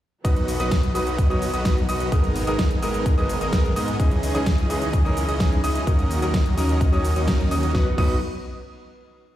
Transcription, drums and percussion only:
0.25 kick loud
0.25 closed hi-hat medium
0.25 shaker soft
0.36 closed hi-hat soft
0.36 shaker soft
0.48 open hi-hat loud
0.48 shaker medium
0.60 closed hi-hat medium
0.60 shaker soft
0.71 kick loud
0.71 snare loud
0.71 closed hi-hat medium
0.71 shaker soft
0.83 closed hi-hat soft
0.83 shaker soft
0.95 open hi-hat loud
0.95 shaker medium
1.07 closed hi-hat medium
1.07 shaker soft
1.18 kick loud
1.18 closed hi-hat medium
1.18 shaker soft
1.31 shaker soft
1.42 open hi-hat loud
1.42 shaker medium
1.54 closed hi-hat medium
1.54 shaker soft
1.65 kick loud
1.65 snare loud
1.65 closed hi-hat medium
1.65 shaker soft
1.77 shaker soft
1.89 open hi-hat loud
1.89 shaker medium
2.00 closed hi-hat medium
2.00 shaker soft
2.12 kick loud
2.12 closed hi-hat medium
2.12 shaker soft
2.24 closed hi-hat soft
2.24 shaker soft
2.36 open hi-hat loud
2.36 shaker medium
2.47 closed hi-hat medium
2.47 shaker soft
2.59 kick loud
2.59 snare loud
2.59 closed hi-hat medium
2.59 shaker soft
2.71 closed hi-hat soft
2.71 shaker soft
2.83 open hi-hat loud
2.83 shaker medium
2.94 closed hi-hat medium
2.94 shaker soft
3.06 kick loud
3.06 closed hi-hat medium
3.06 shaker soft
3.18 shaker soft
3.29 open hi-hat loud
3.29 shaker medium
3.41 closed hi-hat medium
3.41 shaker soft
3.53 kick loud
3.53 snare loud
3.53 closed hi-hat medium
3.53 shaker soft
3.65 shaker soft
3.76 open hi-hat loud
3.76 shaker medium
3.88 closed hi-hat medium
3.88 shaker soft
4.00 kick loud
4.00 closed hi-hat medium
4.00 shaker soft
4.11 closed hi-hat soft
4.11 shaker soft
4.23 open hi-hat loud
4.23 shaker medium
4.35 closed hi-hat medium
4.35 shaker soft
4.46 kick loud
4.46 snare loud
4.46 closed hi-hat medium
4.46 shaker soft
4.58 closed hi-hat soft
4.58 shaker soft
4.70 open hi-hat loud
4.70 shaker medium
4.82 closed hi-hat medium
4.82 shaker soft
4.93 kick loud
4.93 closed hi-hat medium
4.93 shaker soft
5.06 shaker soft
5.17 open hi-hat loud
5.17 shaker medium
5.29 closed hi-hat soft
5.29 shaker soft
5.40 kick loud
5.40 snare loud
5.40 closed hi-hat medium
5.40 shaker soft
5.52 shaker soft
5.64 open hi-hat loud
5.64 shaker medium
5.75 closed hi-hat medium
5.75 shaker soft
5.87 kick loud
5.87 closed hi-hat medium
5.87 shaker soft
5.99 closed hi-hat soft
5.99 shaker soft
6.11 open hi-hat loud
6.11 shaker medium
6.22 closed hi-hat medium
6.22 shaker soft
6.34 kick loud
6.34 snare loud
6.34 closed hi-hat medium
6.34 shaker soft
6.46 closed hi-hat soft
6.46 shaker soft
6.57 snare soft
6.57 open hi-hat loud
6.57 shaker medium
6.69 closed hi-hat medium
6.69 shaker soft
6.81 kick loud
6.81 closed hi-hat medium
6.81 shaker soft
6.93 shaker soft
7.05 open hi-hat loud
7.05 shaker medium
7.16 closed hi-hat soft
7.16 shaker soft
7.28 kick loud
7.28 snare loud
7.28 closed hi-hat medium
7.28 shaker soft
7.40 shaker soft
7.51 open hi-hat loud
7.51 shaker medium
7.63 closed hi-hat medium
7.63 shaker soft
7.75 kick loud
7.75 snare medium
7.98 kick loud
7.98 crash medium

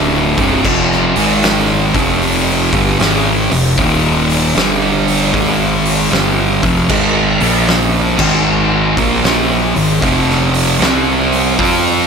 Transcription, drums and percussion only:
0.38 kick loud
0.38 open hi-hat medium
0.65 kick loud
0.65 crash loud
0.92 snare soft
1.16 open hi-hat medium
1.43 snare loud
1.43 open hi-hat medium
1.94 kick loud
1.94 open hi-hat medium
2.22 open hi-hat medium
2.73 kick loud
2.73 open hi-hat medium
3.00 snare loud
3.00 open hi-hat medium
3.51 open hi-hat medium
3.78 kick loud
3.78 open hi-hat medium
4.30 open hi-hat medium
4.56 snare loud
4.56 open hi-hat medium
5.08 open hi-hat medium
5.34 kick loud
5.34 open hi-hat medium
5.85 open hi-hat medium
6.12 snare loud
6.12 open hi-hat medium
6.63 kick loud
6.63 open hi-hat medium
6.89 kick loud
6.89 crash loud
7.40 open hi-hat medium
7.67 snare loud
7.67 open hi-hat medium
8.19 kick loud
8.19 crash loud
8.97 kick loud
8.97 open hi-hat medium
9.24 snare loud
9.24 open hi-hat medium
9.76 open hi-hat medium
10.02 kick loud
10.02 open hi-hat medium
10.30 snare soft
10.54 open hi-hat medium
10.81 snare loud
10.81 open hi-hat medium
11.32 open hi-hat medium
11.59 kick loud
11.59 open hi-hat medium

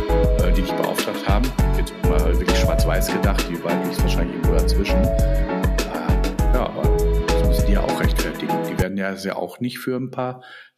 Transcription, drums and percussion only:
0.09 shaker soft
0.24 kick loud
0.24 shaker medium
0.39 kick loud
0.39 closed hi-hat medium
0.39 shaker medium
0.54 shaker medium
0.83 cross-stick loud
0.83 shaker medium
0.98 cross-stick medium
0.98 snare loud
0.98 closed hi-hat medium
0.98 shaker medium
1.14 high timbale medium
1.14 shaker medium
1.29 kick loud
1.29 shaker medium
1.44 snare medium
1.44 shaker medium
1.59 kick loud
1.59 closed hi-hat medium
1.59 shaker medium
1.74 shaker medium
2.04 kick loud
2.04 shaker medium
2.19 closed hi-hat medium
2.19 shaker medium
2.34 shaker medium
2.48 cross-stick loud
2.48 snare loud
2.48 shaker soft
2.64 kick loud
2.64 shaker medium
2.79 kick loud
2.79 closed hi-hat medium
2.79 shaker medium
2.94 shaker medium
3.09 snare medium
3.23 kick loud
3.23 cross-stick loud
3.23 shaker medium
3.38 cross-stick medium
3.38 snare loud
3.38 closed hi-hat medium
3.38 shaker medium
3.54 shaker soft
3.69 shaker medium
3.84 shaker medium
3.99 kick loud
3.99 closed hi-hat medium
3.99 shaker medium
4.14 shaker medium
4.44 kick loud
4.44 shaker medium
4.59 closed hi-hat medium
4.59 shaker medium
4.74 shaker medium
4.89 shaker soft
5.04 kick loud
5.04 shaker medium
5.19 kick loud
5.19 closed hi-hat medium
5.19 shaker medium
5.35 shaker medium
5.63 kick loud
5.63 cross-stick loud
5.63 shaker medium
5.78 cross-stick medium
5.78 snare loud
5.78 closed hi-hat medium
5.78 shaker medium
5.95 high timbale medium
5.95 shaker medium
6.09 kick loud
6.09 shaker medium
6.24 snare medium
6.24 high timbale medium
6.24 shaker medium
6.39 kick loud
6.39 closed hi-hat medium
6.39 shaker medium
6.54 shaker medium
6.84 kick loud
6.84 shaker medium
6.99 closed hi-hat medium
6.99 shaker medium
7.14 shaker medium
7.28 cross-stick loud
7.28 snare loud
7.28 shaker soft
7.44 kick medium
7.44 shaker medium
7.59 kick loud
7.59 closed hi-hat medium
7.59 shaker medium
7.75 shaker medium
7.89 snare medium
8.03 kick loud
8.03 cross-stick loud
8.03 shaker medium
8.19 cross-stick medium
8.19 snare loud
8.19 closed hi-hat medium
8.19 shaker medium
8.34 shaker medium
8.49 shaker medium
8.64 shaker medium
8.79 kick loud
8.79 closed hi-hat medium

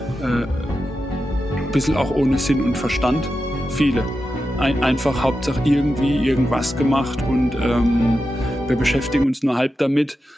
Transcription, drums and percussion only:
0.08 taiko mid medium
0.28 taiko mid medium
0.49 taiko low medium
0.69 taiko medium
1.30 taiko medium
1.91 taiko medium
2.32 taiko medium
2.92 taiko medium
3.73 taiko mid soft
3.94 taiko medium
4.54 taiko medium
5.15 taiko medium
5.56 taiko medium
6.17 taiko medium
6.98 taiko mid medium
7.18 taiko medium
7.79 taiko medium
8.40 taiko medium
8.80 taiko medium

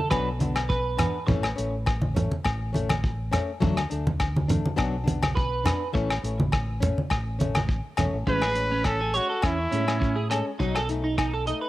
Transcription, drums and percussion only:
0.11 kick medium
0.11 cross-stick medium
0.11 low agogo medium
0.40 closed hi-hat soft
0.40 high conga medium
0.56 cross-stick medium
0.56 low agogo medium
0.70 kick medium
0.98 cross-stick medium
0.98 closed hi-hat medium
0.98 low conga medium
0.98 low agogo medium
1.28 kick medium
1.28 low conga medium
1.43 cross-stick medium
1.43 low agogo medium
1.58 closed hi-hat soft
1.86 kick medium
1.86 cross-stick medium
1.86 low agogo medium
2.02 high conga medium
2.16 closed hi-hat medium
2.16 low conga medium
2.32 high conga medium
2.44 kick medium
2.44 cross-stick medium
2.44 low agogo medium
2.74 closed hi-hat medium
2.74 high conga medium
2.89 cross-stick medium
2.89 high conga medium
2.89 low agogo medium
3.04 kick medium
3.33 cross-stick medium
3.33 closed hi-hat soft
3.33 low conga medium
3.33 low agogo medium
3.62 kick medium
3.62 low conga medium
3.77 cross-stick medium
3.77 low agogo medium
3.91 closed hi-hat soft
4.07 high conga medium
4.20 kick medium
4.20 cross-stick medium
4.20 low agogo medium
4.36 high conga medium
4.49 closed hi-hat medium
4.49 low conga medium
4.66 high conga medium
4.78 kick medium
4.78 cross-stick medium
4.78 low agogo medium
5.08 closed hi-hat medium
5.08 high conga medium
5.23 cross-stick medium
5.23 high conga medium
5.23 low agogo medium
5.37 kick medium
5.66 cross-stick medium
5.66 closed hi-hat medium
5.66 low conga medium
5.66 low agogo medium
5.95 kick medium
6.10 cross-stick medium
6.10 low agogo medium
6.24 closed hi-hat medium
6.40 high conga medium
6.52 kick medium
6.52 cross-stick medium
6.52 low agogo medium
6.82 closed hi-hat medium
6.82 low conga medium
6.98 high conga medium
7.10 kick medium
7.10 cross-stick medium
7.10 low agogo medium
7.40 closed hi-hat soft
7.40 high conga medium
7.55 cross-stick medium
7.55 high conga medium
7.55 low agogo medium
7.69 kick medium
7.97 cross-stick medium
7.97 closed hi-hat soft
7.97 low conga medium
7.97 low agogo medium
8.27 kick medium
8.42 cross-stick medium
8.42 low agogo medium
8.55 closed hi-hat medium
8.84 kick medium
8.84 cross-stick medium
8.84 low agogo medium
9.14 closed hi-hat medium
9.42 kick medium
9.42 cross-stick medium
9.42 low agogo medium
9.72 closed hi-hat soft
9.88 cross-stick medium
9.88 low agogo medium
10.02 kick medium
10.31 cross-stick medium
10.31 closed hi-hat soft
10.31 low agogo medium
10.60 kick medium
10.75 cross-stick medium
10.75 low agogo medium
10.89 closed hi-hat soft
11.18 kick medium
11.18 cross-stick medium
11.18 low agogo medium
11.47 closed hi-hat soft

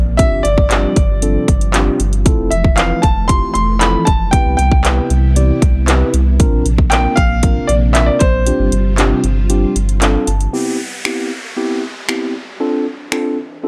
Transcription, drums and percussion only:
0.19 kick loud
0.19 closed hi-hat medium
0.45 closed hi-hat medium
0.58 kick medium
0.71 clap loud
0.71 closed hi-hat medium
0.96 kick loud
0.96 closed hi-hat medium
1.22 closed hi-hat medium
1.48 kick loud
1.48 closed hi-hat medium
1.61 closed hi-hat medium
1.74 clap loud
1.74 closed hi-hat loud
2.00 closed hi-hat medium
2.13 closed hi-hat medium
2.26 kick loud
2.26 closed hi-hat medium
2.52 closed hi-hat medium
2.64 kick medium
2.77 clap loud
2.77 closed hi-hat medium
3.03 kick medium
3.03 closed hi-hat medium
3.29 kick medium
3.29 closed hi-hat loud
3.55 closed hi-hat medium
3.81 clap loud
3.81 closed hi-hat loud
4.07 kick loud
4.07 closed hi-hat medium
4.33 kick loud
4.33 closed hi-hat loud
4.59 closed hi-hat medium
4.72 kick medium
4.85 clap loud
4.85 closed hi-hat medium
5.10 closed hi-hat medium
5.36 closed hi-hat medium
5.62 kick loud
5.62 closed hi-hat medium
5.88 clap loud
5.88 closed hi-hat loud
6.14 closed hi-hat medium
6.40 kick loud
6.40 closed hi-hat loud
6.66 closed hi-hat medium
6.78 kick medium
6.91 clap loud
6.91 closed hi-hat medium
7.17 kick loud
7.17 closed hi-hat medium
7.43 kick medium
7.43 closed hi-hat medium
7.69 closed hi-hat medium
7.95 clap loud
7.95 closed hi-hat loud
8.20 kick loud
8.20 closed hi-hat medium
8.46 closed hi-hat loud
8.72 closed hi-hat medium
8.98 clap loud
8.98 closed hi-hat medium
9.24 closed hi-hat medium
9.50 closed hi-hat loud
9.76 closed hi-hat medium
9.89 closed hi-hat medium
10.02 clap loud
10.02 closed hi-hat loud
10.27 closed hi-hat medium
10.40 closed hi-hat medium
11.05 finger snap loud
12.09 finger snap loud
13.12 finger snap loud

